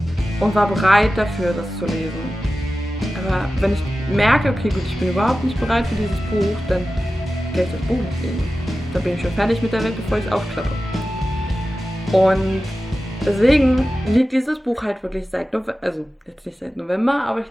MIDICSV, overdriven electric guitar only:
0, 0, Header, 1, 2, 480
1, 0, Start_track
1, 0, Key_signature, 1, "minor"
1, 0, Tempo, 566572
1, 162, Time_signature, 4, 2, 24, 8
1, 12009, End_track
2, 0, Start_track
2, 0, Title_t, "Overdriven electric guitar"
2, 0, Program_c, 0, 29
2, 0, Note_on_c, 0, 40, 71
2, 114, Note_off_c, 0, 40, 0
2, 150, Note_on_c, 0, 45, 111
2, 622, Note_off_c, 0, 45, 0
2, 632, Note_on_c, 0, 45, 75
2, 827, Note_off_c, 0, 45, 0
2, 860, Note_on_c, 0, 43, 96
2, 1579, Note_off_c, 0, 43, 0
2, 1586, Note_on_c, 0, 45, 98
2, 2051, Note_off_c, 0, 45, 0
2, 2054, Note_on_c, 0, 50, 110
2, 2536, Note_off_c, 0, 50, 0
2, 2539, Note_on_c, 0, 45, 97
2, 2778, Note_off_c, 0, 45, 0
2, 2786, Note_on_c, 0, 48, 101
2, 3017, Note_off_c, 0, 48, 0
2, 3020, Note_on_c, 0, 51, 103
2, 3253, Note_off_c, 0, 51, 0
2, 3257, Note_on_c, 0, 48, 86
2, 3496, Note_off_c, 0, 48, 0
2, 3499, Note_on_c, 0, 43, 98
2, 3975, Note_off_c, 0, 43, 0
2, 3978, Note_on_c, 0, 40, 84
2, 3980, Note_on_c, 0, 47, 92
2, 4200, Note_off_c, 0, 40, 0
2, 4201, Note_off_c, 0, 47, 0
2, 4215, Note_on_c, 0, 40, 77
2, 4219, Note_on_c, 0, 47, 92
2, 4439, Note_off_c, 0, 40, 0
2, 4440, Note_off_c, 0, 47, 0
2, 4458, Note_on_c, 0, 40, 81
2, 4461, Note_on_c, 0, 49, 91
2, 4680, Note_off_c, 0, 40, 0
2, 4682, Note_off_c, 0, 49, 0
2, 4701, Note_on_c, 0, 40, 58
2, 4708, Note_on_c, 0, 49, 80
2, 4921, Note_off_c, 0, 40, 0
2, 4925, Note_off_c, 0, 49, 0
2, 4945, Note_on_c, 0, 40, 73
2, 4950, Note_on_c, 0, 47, 84
2, 5164, Note_off_c, 0, 40, 0
2, 5166, Note_off_c, 0, 47, 0
2, 5186, Note_on_c, 0, 40, 63
2, 5189, Note_on_c, 0, 47, 62
2, 5404, Note_off_c, 0, 40, 0
2, 5405, Note_off_c, 0, 47, 0
2, 5427, Note_on_c, 0, 40, 69
2, 5434, Note_on_c, 0, 49, 86
2, 5644, Note_off_c, 0, 40, 0
2, 5648, Note_off_c, 0, 49, 0
2, 5668, Note_on_c, 0, 40, 73
2, 5672, Note_on_c, 0, 49, 81
2, 5885, Note_off_c, 0, 40, 0
2, 5887, Note_off_c, 0, 49, 0
2, 5906, Note_on_c, 0, 40, 83
2, 5911, Note_on_c, 0, 47, 84
2, 6124, Note_off_c, 0, 40, 0
2, 6127, Note_off_c, 0, 47, 0
2, 6153, Note_on_c, 0, 40, 77
2, 6154, Note_on_c, 0, 47, 86
2, 6368, Note_off_c, 0, 40, 0
2, 6368, Note_off_c, 0, 47, 0
2, 6387, Note_on_c, 0, 40, 85
2, 6387, Note_on_c, 0, 49, 88
2, 6605, Note_off_c, 0, 40, 0
2, 6605, Note_off_c, 0, 49, 0
2, 6626, Note_on_c, 0, 40, 68
2, 6626, Note_on_c, 0, 49, 82
2, 6844, Note_off_c, 0, 40, 0
2, 6845, Note_off_c, 0, 49, 0
2, 6865, Note_on_c, 0, 40, 72
2, 6868, Note_on_c, 0, 47, 84
2, 7084, Note_off_c, 0, 40, 0
2, 7086, Note_off_c, 0, 47, 0
2, 7107, Note_on_c, 0, 40, 69
2, 7112, Note_on_c, 0, 47, 71
2, 7325, Note_off_c, 0, 40, 0
2, 7328, Note_off_c, 0, 47, 0
2, 7340, Note_on_c, 0, 40, 80
2, 7345, Note_on_c, 0, 49, 85
2, 7562, Note_off_c, 0, 40, 0
2, 7564, Note_off_c, 0, 49, 0
2, 7578, Note_on_c, 0, 40, 77
2, 7583, Note_on_c, 0, 49, 77
2, 7801, Note_off_c, 0, 40, 0
2, 7803, Note_off_c, 0, 49, 0
2, 7816, Note_on_c, 0, 45, 80
2, 7820, Note_on_c, 0, 52, 90
2, 8040, Note_off_c, 0, 45, 0
2, 8042, Note_off_c, 0, 52, 0
2, 8054, Note_on_c, 0, 45, 73
2, 8055, Note_on_c, 0, 52, 79
2, 8279, Note_off_c, 0, 45, 0
2, 8280, Note_off_c, 0, 52, 0
2, 8290, Note_on_c, 0, 45, 79
2, 8294, Note_on_c, 0, 54, 92
2, 8517, Note_off_c, 0, 45, 0
2, 8520, Note_off_c, 0, 54, 0
2, 8532, Note_on_c, 0, 45, 72
2, 8535, Note_on_c, 0, 54, 70
2, 8759, Note_off_c, 0, 45, 0
2, 8760, Note_off_c, 0, 54, 0
2, 8771, Note_on_c, 0, 45, 75
2, 8776, Note_on_c, 0, 52, 82
2, 8998, Note_off_c, 0, 45, 0
2, 9001, Note_off_c, 0, 52, 0
2, 9015, Note_on_c, 0, 45, 65
2, 9022, Note_on_c, 0, 52, 67
2, 9241, Note_off_c, 0, 45, 0
2, 9244, Note_off_c, 0, 52, 0
2, 9255, Note_on_c, 0, 45, 79
2, 9258, Note_on_c, 0, 54, 84
2, 9481, Note_off_c, 0, 45, 0
2, 9482, Note_off_c, 0, 54, 0
2, 9494, Note_on_c, 0, 45, 72
2, 9496, Note_on_c, 0, 54, 74
2, 9716, Note_off_c, 0, 45, 0
2, 9721, Note_off_c, 0, 54, 0
2, 9725, Note_on_c, 0, 52, 78
2, 9726, Note_on_c, 0, 45, 76
2, 9956, Note_off_c, 0, 52, 0
2, 9957, Note_off_c, 0, 45, 0
2, 9977, Note_on_c, 0, 45, 69
2, 9981, Note_on_c, 0, 52, 82
2, 10202, Note_off_c, 0, 45, 0
2, 10204, Note_off_c, 0, 52, 0
2, 10222, Note_on_c, 0, 45, 82
2, 10225, Note_on_c, 0, 54, 78
2, 10445, Note_off_c, 0, 45, 0
2, 10447, Note_off_c, 0, 54, 0
2, 10461, Note_on_c, 0, 45, 62
2, 10468, Note_on_c, 0, 54, 78
2, 10685, Note_off_c, 0, 45, 0
2, 10689, Note_off_c, 0, 54, 0
2, 10700, Note_on_c, 0, 45, 76
2, 10704, Note_on_c, 0, 52, 79
2, 10925, Note_off_c, 0, 45, 0
2, 10927, Note_off_c, 0, 52, 0
2, 10947, Note_on_c, 0, 45, 60
2, 10952, Note_on_c, 0, 52, 65
2, 11169, Note_off_c, 0, 45, 0
2, 11171, Note_off_c, 0, 52, 0
2, 11180, Note_on_c, 0, 45, 76
2, 11182, Note_on_c, 0, 54, 84
2, 11406, Note_off_c, 0, 45, 0
2, 11407, Note_off_c, 0, 54, 0
2, 11424, Note_on_c, 0, 45, 75
2, 11425, Note_on_c, 0, 54, 80
2, 11648, Note_off_c, 0, 45, 0
2, 11649, Note_off_c, 0, 54, 0
2, 11667, Note_on_c, 0, 40, 83
2, 11671, Note_on_c, 0, 47, 83
2, 11890, Note_off_c, 0, 40, 0
2, 11892, Note_off_c, 0, 47, 0
2, 11914, Note_on_c, 0, 40, 87
2, 11914, Note_on_c, 0, 47, 83
2, 12009, Note_off_c, 0, 40, 0
2, 12009, Note_off_c, 0, 47, 0
2, 12009, End_track
0, 0, End_of_file